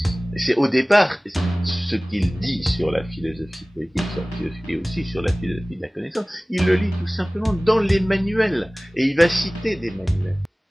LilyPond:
<<
  \new Staff \with { instrumentName = "Fingered electric bass" } { \clef bass \time 12/8 \key c \minor \tempo 4. = 46 bes,,8 r4 f,4 bes,,8 bes,,4. bes,,4 bes,,8 | bes,,8 r4 f,4 bes,,8 bes,,4. bes,,4 g,,8 | }
  \new DrumStaff \with { instrumentName = "Drums" } \drummode { \time 12/8 <hh bd>4 hh8 <hh sn>4 <hh bd>8 <hh bd>4 hh8 <hh sn>4 hh8 | <hh bd>4 hh8 <hh sn>4 <hh bd>8 <hh bd>4 hh8 <hh sn>4 <hh bd>8 | }
>>